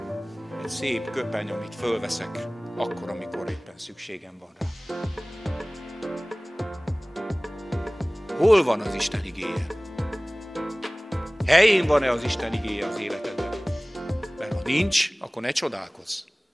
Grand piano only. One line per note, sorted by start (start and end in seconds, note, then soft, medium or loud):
0.08 0.50 A2 medium
0.36 0.42 C4 soft
0.36 0.42 E4 soft
0.51 0.62 E3 medium
0.51 0.62 A3 medium
0.51 0.62 C4 medium
0.51 0.62 E4 medium
0.65 1.07 E2 medium
0.93 0.99 C4 soft
0.93 0.99 E4 soft
1.07 1.19 E3 medium
1.07 1.19 A3 medium
1.07 1.19 C4 medium
1.07 1.19 E4 medium
1.22 1.64 A2 medium
1.50 1.61 E3 medium
1.50 1.61 A3 medium
1.50 1.61 C4 medium
1.50 1.61 E4 medium
1.78 2.20 E2 medium
2.06 2.12 C4 medium
2.06 2.12 E4 medium
2.20 2.32 E3 medium
2.20 2.32 A3 medium
2.20 2.32 C4 medium
2.20 2.32 E4 medium
2.35 2.77 A#2 medium
2.63 2.69 D4 soft
2.63 2.69 F4 soft
2.77 2.88 F3 medium
2.77 2.88 A#3 medium
2.77 2.89 D4 medium
2.77 2.89 F4 medium
2.91 3.34 F2 medium
3.19 3.25 D4 soft
3.19 3.26 F4 soft
3.34 3.45 F3 medium
3.34 3.45 A#3 medium
3.34 3.45 D4 medium
3.34 3.45 F4 medium
4.89 5.01 F3 medium
4.89 5.01 A3 medium
4.89 5.01 C4 medium
4.89 5.01 F4 medium
5.46 5.57 F3 medium
5.46 5.57 A3 medium
5.46 5.57 C4 medium
5.46 5.58 D4 loud
6.02 6.14 F3 medium
6.02 6.14 A3 medium
6.02 6.14 C4 medium
6.02 6.14 D4 medium
6.59 6.70 F3 medium
6.59 6.71 A3 medium
6.59 6.71 C4 medium
6.59 6.71 F4 loud
7.16 7.27 G3 medium
7.16 7.27 A#3 medium
7.16 7.27 D4 medium
7.16 7.27 F4 medium
7.72 7.84 G3 medium
7.72 7.84 A#3 medium
7.72 7.84 D4 medium
7.72 7.84 F4 loud
8.29 8.40 G3 medium
8.29 8.40 A#3 medium
8.29 8.40 D4 medium
8.29 8.41 F4 medium
8.85 8.97 G3 medium
8.85 8.97 A#3 medium
8.85 8.97 D4 medium
8.85 8.97 F4 loud
9.42 9.53 E3 medium
9.42 9.54 A3 medium
9.42 9.54 C4 medium
9.42 9.54 E4 loud
9.99 10.10 E3 medium
9.99 10.10 A3 medium
9.99 10.10 C4 medium
9.99 10.10 E4 loud
10.55 10.67 E3 medium
10.55 10.67 A3 medium
10.55 10.67 C4 medium
10.55 10.67 E4 loud
11.12 11.23 E3 medium
11.12 11.23 A3 medium
11.12 11.23 C4 medium
11.12 11.24 E4 loud
11.68 11.80 F3 medium
11.68 11.80 A#3 medium
11.68 11.80 D4 medium
11.68 11.80 F4 loud
12.25 12.36 F3 medium
12.25 12.37 A#3 medium
12.25 12.37 D4 medium
12.25 12.37 F4 loud
12.25 12.38 A5 medium
12.39 12.53 G5 medium
12.54 12.80 F5 medium
12.82 12.93 F3 medium
12.82 12.93 A#3 medium
12.82 12.93 D4 medium
12.82 12.93 F4 loud
12.82 13.08 E5 medium
13.10 13.37 D5 medium
13.38 13.50 F3 medium
13.38 13.50 A#3 medium
13.38 13.50 D4 medium
13.38 13.50 F4 loud
13.38 13.65 C5 medium
13.95 14.06 F3 medium
13.95 14.06 A3 medium
13.95 14.06 C4 medium
13.95 14.07 F4 medium
14.51 14.57 C4 soft
14.51 14.58 F4 soft
14.65 14.77 F3 medium
14.65 14.77 A3 medium
14.65 14.77 C4 medium
14.65 14.77 F4 medium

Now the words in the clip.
egy szép köpeny, amit fölveszek akkor, amikor éppen szükségem van rá. Hol van az Isten igéje? Helyén van-e az Isten igéje az életedben? Mert ha nincs, akkor ne csodálkozz,